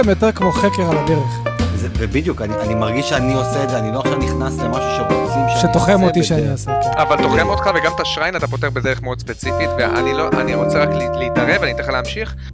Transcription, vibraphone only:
2.51 2.65 C5 medium
2.68 3.15 D5 medium
3.19 4.02 D#5 medium
4.60 4.74 C#5 medium
4.75 5.23 D#5 medium
5.30 6.12 F5 medium
6.68 6.83 F5 medium
6.87 7.33 G5 medium
7.38 8.21 G#5 medium
9.48 9.81 D5 medium
9.82 9.97 F4 medium
9.99 10.33 G#4 medium
10.33 10.48 C5 medium
10.51 12.02 D5 medium

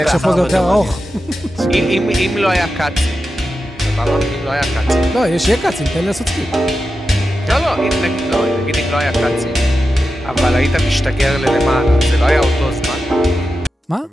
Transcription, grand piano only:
0.47 0.72 D4 soft
0.47 0.73 D#4 soft
0.47 0.73 G4 soft
0.47 0.73 A#4 soft
1.58 2.11 A#2 medium
1.58 2.11 C4 medium
1.58 2.11 D4 medium
1.58 2.11 F4 medium
1.58 2.12 C5 medium
4.05 4.18 D4 medium
4.05 4.18 F#4 medium
4.05 4.19 G#4 medium
4.05 4.19 A#4 medium
4.05 4.19 C#5 medium
4.87 5.00 C4 medium
4.87 5.01 F4 medium
4.87 5.01 G4 medium
4.87 5.01 A#4 medium
4.87 5.02 D#5 medium
6.52 6.65 C4 medium
6.52 6.65 D#4 medium
6.52 6.66 G4 medium
6.52 6.66 A4 medium
6.52 6.66 D#5 medium
7.76 8.28 C4 medium
7.76 8.29 D#4 medium
7.76 8.29 F#4 medium
7.76 8.29 A4 medium
7.76 8.30 D5 medium
8.32 8.56 A#3 medium
8.32 8.56 F4 medium
8.32 8.57 G4 medium
8.32 8.57 A4 medium
8.32 8.57 D5 medium
9.14 9.38 A#3 medium
9.14 9.39 F4 soft
9.14 9.39 G4 soft
9.14 9.39 A4 medium
9.14 9.39 D5 medium
10.36 10.61 C4 medium
10.36 10.61 D4 medium
10.36 10.61 F4 medium
10.36 10.61 G#4 soft
10.36 10.62 D5 medium
11.45 11.98 D4 medium
11.45 11.98 D#4 medium
11.45 11.98 F4 medium
11.45 11.98 G4 medium
11.45 11.99 A#4 medium
12.27 12.40 D4 medium
12.27 12.40 D#4 medium
12.27 12.41 F4 medium
12.27 12.41 G4 medium
12.27 12.41 A#4 medium
13.10 13.22 C4 medium
13.10 13.23 D#4 medium
13.10 13.23 F4 medium
13.10 13.23 G4 medium
13.10 13.23 A4 medium

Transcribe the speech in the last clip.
יותר שפה זה יותר ארוך. אם- לא היה קאצין, סבבה? אם לא היה קאצין. לא, יש שיהיה cutscene, תן לי לעשות skip. כן. לא, לא, לא, נגיד אם לא היה cutscene, אבל היית משתגר ללמעלה, זה לא היה אותו זמן? מה?